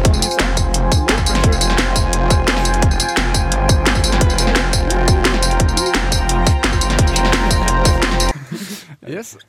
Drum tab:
HH |x-x-x-x-x-x-x-xx|x-x-x-x-x-x-x-xx|x-x-x-x-x-x-x-xx|x-x-x-x-x-x-x-xx|
TB |-xxx--x---x--xx-|-xx---x---x---x-|-xxx--x---x--xx-|-xx---x---x---x-|
SD |----o-------o--o|---oo-------oo--|----o-------o--o|---oo-------oo--|
BD |o-----o---o--o--|o-----o---o-----|o-----o---o--o--|o-----o---o-----|

HH |x-x-x-x-x-x-x-xx|x-x-x-x-x-x-x-x-|
TB |-xxx--x---x--xx-|-xx---x---x---x-|
SD |----o-------o--o|---oo-------oo--|
BD |o-----o---o--o--|o-----o---o-----|